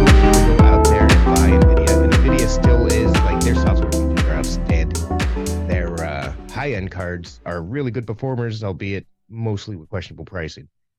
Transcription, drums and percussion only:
0, 0, Header, 1, 2, 480
1, 0, Start_track
1, 0, Tempo, 512821
1, 553, Time_signature, 4, 2, 24, 8
1, 9762, End_track
2, 0, Start_track
2, 0, Title_t, "Drums"
2, 72, Note_on_c, 9, 36, 103
2, 74, Note_on_c, 9, 39, 123
2, 166, Note_off_c, 9, 36, 0
2, 168, Note_off_c, 9, 39, 0
2, 313, Note_on_c, 9, 46, 100
2, 407, Note_off_c, 9, 46, 0
2, 553, Note_on_c, 9, 36, 113
2, 646, Note_off_c, 9, 36, 0
2, 793, Note_on_c, 9, 37, 71
2, 793, Note_on_c, 9, 46, 111
2, 887, Note_off_c, 9, 37, 0
2, 887, Note_off_c, 9, 46, 0
2, 1033, Note_on_c, 9, 36, 105
2, 1034, Note_on_c, 9, 39, 121
2, 1126, Note_off_c, 9, 36, 0
2, 1128, Note_off_c, 9, 39, 0
2, 1273, Note_on_c, 9, 46, 104
2, 1367, Note_off_c, 9, 46, 0
2, 1513, Note_on_c, 9, 36, 122
2, 1607, Note_off_c, 9, 36, 0
2, 1658, Note_on_c, 9, 37, 70
2, 1751, Note_off_c, 9, 37, 0
2, 1754, Note_on_c, 9, 46, 97
2, 1847, Note_off_c, 9, 46, 0
2, 1993, Note_on_c, 9, 36, 108
2, 1995, Note_on_c, 9, 39, 124
2, 2086, Note_off_c, 9, 36, 0
2, 2088, Note_off_c, 9, 39, 0
2, 2234, Note_on_c, 9, 46, 104
2, 2327, Note_off_c, 9, 46, 0
2, 2473, Note_on_c, 9, 36, 115
2, 2566, Note_off_c, 9, 36, 0
2, 2713, Note_on_c, 9, 37, 71
2, 2713, Note_on_c, 9, 46, 114
2, 2806, Note_off_c, 9, 37, 0
2, 2806, Note_off_c, 9, 46, 0
2, 2953, Note_on_c, 9, 36, 110
2, 2954, Note_on_c, 9, 39, 118
2, 3046, Note_off_c, 9, 36, 0
2, 3048, Note_off_c, 9, 39, 0
2, 3193, Note_on_c, 9, 46, 113
2, 3287, Note_off_c, 9, 46, 0
2, 3433, Note_on_c, 9, 36, 120
2, 3526, Note_off_c, 9, 36, 0
2, 3578, Note_on_c, 9, 37, 65
2, 3671, Note_off_c, 9, 37, 0
2, 3672, Note_on_c, 9, 46, 107
2, 3766, Note_off_c, 9, 46, 0
2, 3913, Note_on_c, 9, 36, 104
2, 3914, Note_on_c, 9, 39, 125
2, 4007, Note_off_c, 9, 36, 0
2, 4008, Note_off_c, 9, 39, 0
2, 4153, Note_on_c, 9, 46, 100
2, 4247, Note_off_c, 9, 46, 0
2, 4393, Note_on_c, 9, 36, 119
2, 4487, Note_off_c, 9, 36, 0
2, 4633, Note_on_c, 9, 37, 63
2, 4633, Note_on_c, 9, 46, 112
2, 4727, Note_off_c, 9, 37, 0
2, 4727, Note_off_c, 9, 46, 0
2, 4873, Note_on_c, 9, 36, 107
2, 4875, Note_on_c, 9, 39, 118
2, 4967, Note_off_c, 9, 36, 0
2, 4969, Note_off_c, 9, 39, 0
2, 5114, Note_on_c, 9, 46, 106
2, 5208, Note_off_c, 9, 46, 0
2, 5353, Note_on_c, 9, 36, 117
2, 5446, Note_off_c, 9, 36, 0
2, 5498, Note_on_c, 9, 37, 63
2, 5592, Note_off_c, 9, 37, 0
2, 5593, Note_on_c, 9, 46, 108
2, 5687, Note_off_c, 9, 46, 0
2, 5833, Note_on_c, 9, 36, 106
2, 5835, Note_on_c, 9, 39, 117
2, 5926, Note_off_c, 9, 36, 0
2, 5928, Note_off_c, 9, 39, 0
2, 6073, Note_on_c, 9, 46, 103
2, 6167, Note_off_c, 9, 46, 0
2, 6313, Note_on_c, 9, 36, 114
2, 6406, Note_off_c, 9, 36, 0
2, 6553, Note_on_c, 9, 37, 63
2, 6553, Note_on_c, 9, 46, 107
2, 6647, Note_off_c, 9, 37, 0
2, 6647, Note_off_c, 9, 46, 0
2, 6793, Note_on_c, 9, 36, 102
2, 6793, Note_on_c, 9, 39, 107
2, 6886, Note_off_c, 9, 36, 0
2, 6887, Note_off_c, 9, 39, 0
2, 7033, Note_on_c, 9, 46, 105
2, 7126, Note_off_c, 9, 46, 0
2, 7177, Note_on_c, 9, 37, 57
2, 7271, Note_off_c, 9, 37, 0
2, 7273, Note_on_c, 9, 36, 119
2, 7366, Note_off_c, 9, 36, 0
2, 7417, Note_on_c, 9, 37, 60
2, 7511, Note_off_c, 9, 37, 0
2, 7513, Note_on_c, 9, 46, 100
2, 7607, Note_off_c, 9, 46, 0
2, 7753, Note_on_c, 9, 36, 101
2, 7754, Note_on_c, 9, 39, 113
2, 7846, Note_off_c, 9, 36, 0
2, 7848, Note_off_c, 9, 39, 0
2, 7993, Note_on_c, 9, 46, 100
2, 8087, Note_off_c, 9, 46, 0
2, 9762, End_track
0, 0, End_of_file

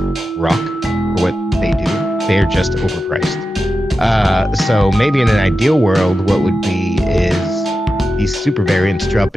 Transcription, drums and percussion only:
0, 0, Header, 1, 2, 480
1, 0, Start_track
1, 0, Tempo, 681818
1, 1791, Time_signature, 4, 2, 24, 8
1, 6539, End_track
2, 0, Start_track
2, 0, Title_t, "Drums"
2, 109, Note_on_c, 9, 42, 89
2, 179, Note_off_c, 9, 42, 0
2, 355, Note_on_c, 9, 39, 93
2, 356, Note_on_c, 9, 38, 115
2, 362, Note_on_c, 9, 42, 104
2, 426, Note_off_c, 9, 38, 0
2, 426, Note_off_c, 9, 39, 0
2, 432, Note_off_c, 9, 42, 0
2, 580, Note_on_c, 9, 42, 73
2, 650, Note_off_c, 9, 42, 0
2, 826, Note_on_c, 9, 42, 85
2, 896, Note_off_c, 9, 42, 0
2, 1069, Note_on_c, 9, 42, 74
2, 1074, Note_on_c, 9, 36, 92
2, 1140, Note_off_c, 9, 42, 0
2, 1144, Note_off_c, 9, 36, 0
2, 1214, Note_on_c, 9, 36, 99
2, 1285, Note_off_c, 9, 36, 0
2, 1313, Note_on_c, 9, 39, 96
2, 1314, Note_on_c, 9, 38, 118
2, 1315, Note_on_c, 9, 42, 97
2, 1384, Note_off_c, 9, 38, 0
2, 1384, Note_off_c, 9, 39, 0
2, 1385, Note_off_c, 9, 42, 0
2, 1551, Note_on_c, 9, 42, 80
2, 1621, Note_off_c, 9, 42, 0
2, 1703, Note_on_c, 9, 36, 96
2, 1773, Note_off_c, 9, 36, 0
2, 1791, Note_on_c, 9, 36, 110
2, 1791, Note_on_c, 9, 42, 112
2, 1861, Note_off_c, 9, 42, 0
2, 1862, Note_off_c, 9, 36, 0
2, 1942, Note_on_c, 9, 38, 34
2, 2012, Note_off_c, 9, 38, 0
2, 2031, Note_on_c, 9, 42, 85
2, 2101, Note_off_c, 9, 42, 0
2, 2277, Note_on_c, 9, 38, 116
2, 2277, Note_on_c, 9, 39, 95
2, 2283, Note_on_c, 9, 42, 104
2, 2347, Note_off_c, 9, 39, 0
2, 2348, Note_off_c, 9, 38, 0
2, 2354, Note_off_c, 9, 42, 0
2, 2502, Note_on_c, 9, 42, 76
2, 2572, Note_off_c, 9, 42, 0
2, 2748, Note_on_c, 9, 42, 86
2, 2758, Note_on_c, 9, 36, 95
2, 2818, Note_off_c, 9, 42, 0
2, 2828, Note_off_c, 9, 36, 0
2, 2992, Note_on_c, 9, 42, 72
2, 2995, Note_on_c, 9, 36, 94
2, 3062, Note_off_c, 9, 42, 0
2, 3066, Note_off_c, 9, 36, 0
2, 3235, Note_on_c, 9, 39, 97
2, 3236, Note_on_c, 9, 38, 118
2, 3237, Note_on_c, 9, 42, 95
2, 3306, Note_off_c, 9, 38, 0
2, 3306, Note_off_c, 9, 39, 0
2, 3307, Note_off_c, 9, 42, 0
2, 3388, Note_on_c, 9, 36, 82
2, 3458, Note_off_c, 9, 36, 0
2, 3468, Note_on_c, 9, 36, 91
2, 3472, Note_on_c, 9, 42, 82
2, 3538, Note_off_c, 9, 36, 0
2, 3543, Note_off_c, 9, 42, 0
2, 3711, Note_on_c, 9, 36, 108
2, 3711, Note_on_c, 9, 42, 113
2, 3782, Note_off_c, 9, 36, 0
2, 3782, Note_off_c, 9, 42, 0
2, 3950, Note_on_c, 9, 42, 87
2, 4020, Note_off_c, 9, 42, 0
2, 4196, Note_on_c, 9, 38, 114
2, 4196, Note_on_c, 9, 39, 92
2, 4202, Note_on_c, 9, 42, 102
2, 4266, Note_off_c, 9, 39, 0
2, 4267, Note_off_c, 9, 38, 0
2, 4273, Note_off_c, 9, 42, 0
2, 4421, Note_on_c, 9, 42, 70
2, 4491, Note_off_c, 9, 42, 0
2, 4667, Note_on_c, 9, 42, 84
2, 4737, Note_off_c, 9, 42, 0
2, 4910, Note_on_c, 9, 42, 73
2, 4914, Note_on_c, 9, 36, 99
2, 4980, Note_off_c, 9, 42, 0
2, 4984, Note_off_c, 9, 36, 0
2, 5054, Note_on_c, 9, 36, 96
2, 5125, Note_off_c, 9, 36, 0
2, 5152, Note_on_c, 9, 39, 95
2, 5153, Note_on_c, 9, 38, 120
2, 5154, Note_on_c, 9, 42, 95
2, 5223, Note_off_c, 9, 39, 0
2, 5224, Note_off_c, 9, 38, 0
2, 5224, Note_off_c, 9, 42, 0
2, 5391, Note_on_c, 9, 42, 82
2, 5461, Note_off_c, 9, 42, 0
2, 5542, Note_on_c, 9, 36, 97
2, 5613, Note_off_c, 9, 36, 0
2, 5630, Note_on_c, 9, 42, 113
2, 5631, Note_on_c, 9, 36, 110
2, 5701, Note_off_c, 9, 36, 0
2, 5701, Note_off_c, 9, 42, 0
2, 5869, Note_on_c, 9, 42, 87
2, 5939, Note_off_c, 9, 42, 0
2, 6116, Note_on_c, 9, 38, 119
2, 6116, Note_on_c, 9, 39, 93
2, 6122, Note_on_c, 9, 42, 103
2, 6186, Note_off_c, 9, 39, 0
2, 6187, Note_off_c, 9, 38, 0
2, 6193, Note_off_c, 9, 42, 0
2, 6339, Note_on_c, 9, 42, 70
2, 6410, Note_off_c, 9, 42, 0
2, 6539, End_track
0, 0, End_of_file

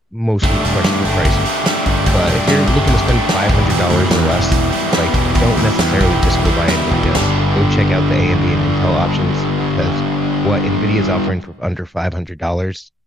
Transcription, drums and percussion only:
0, 0, Header, 1, 2, 480
1, 0, Start_track
1, 0, Key_signature, 1, "major"
1, 0, Tempo, 408441
1, 514, Time_signature, 4, 2, 24, 8
1, 5312, Tempo, 428266
1, 7232, Tempo, 462606
1, 8192, Tempo, 480000
1, 13598, End_track
2, 0, Start_track
2, 0, Title_t, "Drums"
2, 512, Note_on_c, 9, 36, 84
2, 518, Note_on_c, 9, 46, 54
2, 630, Note_off_c, 9, 36, 0
2, 635, Note_off_c, 9, 46, 0
2, 760, Note_on_c, 9, 46, 43
2, 878, Note_off_c, 9, 46, 0
2, 989, Note_on_c, 9, 46, 56
2, 994, Note_on_c, 9, 38, 91
2, 1106, Note_off_c, 9, 46, 0
2, 1111, Note_off_c, 9, 38, 0
2, 1233, Note_on_c, 9, 46, 46
2, 1351, Note_off_c, 9, 46, 0
2, 1471, Note_on_c, 9, 36, 93
2, 1471, Note_on_c, 9, 46, 58
2, 1588, Note_off_c, 9, 36, 0
2, 1589, Note_off_c, 9, 46, 0
2, 1709, Note_on_c, 9, 46, 42
2, 1827, Note_off_c, 9, 46, 0
2, 1948, Note_on_c, 9, 46, 57
2, 1952, Note_on_c, 9, 38, 91
2, 2065, Note_off_c, 9, 46, 0
2, 2070, Note_off_c, 9, 38, 0
2, 2183, Note_on_c, 9, 46, 44
2, 2189, Note_on_c, 9, 36, 65
2, 2300, Note_off_c, 9, 46, 0
2, 2306, Note_off_c, 9, 36, 0
2, 2422, Note_on_c, 9, 46, 56
2, 2428, Note_on_c, 9, 36, 81
2, 2540, Note_off_c, 9, 46, 0
2, 2546, Note_off_c, 9, 36, 0
2, 2671, Note_on_c, 9, 46, 43
2, 2788, Note_off_c, 9, 46, 0
2, 2906, Note_on_c, 9, 46, 55
2, 2911, Note_on_c, 9, 38, 91
2, 3024, Note_off_c, 9, 46, 0
2, 3028, Note_off_c, 9, 38, 0
2, 3141, Note_on_c, 9, 46, 42
2, 3146, Note_on_c, 9, 36, 66
2, 3259, Note_off_c, 9, 46, 0
2, 3264, Note_off_c, 9, 36, 0
2, 3376, Note_on_c, 9, 46, 53
2, 3384, Note_on_c, 9, 36, 89
2, 3493, Note_off_c, 9, 46, 0
2, 3502, Note_off_c, 9, 36, 0
2, 3622, Note_on_c, 9, 46, 40
2, 3625, Note_on_c, 9, 36, 68
2, 3740, Note_off_c, 9, 46, 0
2, 3743, Note_off_c, 9, 36, 0
2, 3863, Note_on_c, 9, 46, 54
2, 3868, Note_on_c, 9, 38, 86
2, 3981, Note_off_c, 9, 46, 0
2, 3985, Note_off_c, 9, 38, 0
2, 4107, Note_on_c, 9, 36, 91
2, 4112, Note_on_c, 9, 46, 39
2, 4225, Note_off_c, 9, 36, 0
2, 4229, Note_off_c, 9, 46, 0
2, 4345, Note_on_c, 9, 46, 54
2, 4463, Note_off_c, 9, 46, 0
2, 4583, Note_on_c, 9, 46, 42
2, 4701, Note_off_c, 9, 46, 0
2, 4826, Note_on_c, 9, 46, 57
2, 4831, Note_on_c, 9, 38, 89
2, 4944, Note_off_c, 9, 46, 0
2, 4949, Note_off_c, 9, 38, 0
2, 5067, Note_on_c, 9, 46, 43
2, 5185, Note_off_c, 9, 46, 0
2, 5310, Note_on_c, 9, 36, 92
2, 5310, Note_on_c, 9, 46, 59
2, 5422, Note_off_c, 9, 36, 0
2, 5422, Note_off_c, 9, 46, 0
2, 5542, Note_on_c, 9, 46, 46
2, 5654, Note_off_c, 9, 46, 0
2, 5766, Note_on_c, 9, 46, 55
2, 5771, Note_on_c, 9, 38, 88
2, 5878, Note_off_c, 9, 46, 0
2, 5883, Note_off_c, 9, 38, 0
2, 6007, Note_on_c, 9, 46, 45
2, 6008, Note_on_c, 9, 36, 68
2, 6119, Note_off_c, 9, 46, 0
2, 6120, Note_off_c, 9, 36, 0
2, 6240, Note_on_c, 9, 46, 55
2, 6249, Note_on_c, 9, 36, 91
2, 6352, Note_off_c, 9, 46, 0
2, 6361, Note_off_c, 9, 36, 0
2, 6490, Note_on_c, 9, 46, 45
2, 6602, Note_off_c, 9, 46, 0
2, 6731, Note_on_c, 9, 46, 54
2, 6735, Note_on_c, 9, 38, 96
2, 6843, Note_off_c, 9, 46, 0
2, 6848, Note_off_c, 9, 38, 0
2, 6975, Note_on_c, 9, 46, 44
2, 6980, Note_on_c, 9, 36, 71
2, 7087, Note_off_c, 9, 46, 0
2, 7092, Note_off_c, 9, 36, 0
2, 7222, Note_on_c, 9, 46, 56
2, 7228, Note_on_c, 9, 36, 88
2, 7327, Note_off_c, 9, 46, 0
2, 7332, Note_off_c, 9, 36, 0
2, 7459, Note_on_c, 9, 46, 43
2, 7462, Note_on_c, 9, 36, 66
2, 7563, Note_off_c, 9, 46, 0
2, 7565, Note_off_c, 9, 36, 0
2, 7695, Note_on_c, 9, 46, 52
2, 7699, Note_on_c, 9, 38, 86
2, 7799, Note_off_c, 9, 46, 0
2, 7803, Note_off_c, 9, 38, 0
2, 7941, Note_on_c, 9, 36, 45
2, 8045, Note_off_c, 9, 36, 0
2, 8063, Note_on_c, 9, 36, 67
2, 8167, Note_off_c, 9, 36, 0
2, 8182, Note_on_c, 9, 43, 78
2, 8182, Note_on_c, 9, 55, 66
2, 8186, Note_on_c, 9, 38, 79
2, 8282, Note_off_c, 9, 43, 0
2, 8282, Note_off_c, 9, 55, 0
2, 8286, Note_off_c, 9, 38, 0
2, 13598, End_track
0, 0, End_of_file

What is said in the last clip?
mostly with questionable pricing. But if you're looking to spend five hundred dollars or less, like don't necessarily just go buy Nvidia. Go check out the AMD and Intel options because what Nvidia is offering for under five hundred dollars